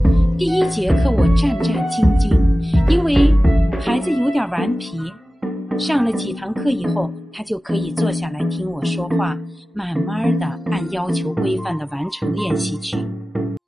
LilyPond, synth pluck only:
\new Staff \with { instrumentName = "Synth pluck" } { \time 4/4 \key b \minor \tempo 4 = 106 <e b cis' a'>4 r8 <e b cis' a'>16 r16 <e b cis' a'>16 r8 <e b cis' a'>8. <e b cis' a'>8 | <fis cis' e' a'>4 r8 <fis cis' e' a'>16 r16 <fis cis' e' a'>16 r8 <fis cis' e' a'>16 r4 | <fis b d' a'>4 r8 <fis b d' a'>16 r16 <fis b d' a'>16 r8 <fis b d' a'>8. <fis b d' a'>8 | <e b d' gis'>4 r8 <e b d' gis'>16 r16 <e b d' gis'>16 r8 <e b d' gis'>8. <e b d' gis'>8 |
<e b cis' a'>4 r8 <e b cis' a'>16 r16 <e b cis' a'>16 r8 <e b cis' a'>8. <e b cis' a'>8 | <a, fis cis' e' a'>4 r8 <a, fis cis' e' a'>16 r16 <a, fis cis' e' a'>16 r8 <a, fis cis' e' a'>8. <a, fis cis' e' a'>8 | }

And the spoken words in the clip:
第一节课我战战兢兢，因为孩子有点顽皮，上了几堂课以后，他就可以坐下来听我说话，慢慢的按要求规范的完成练习曲。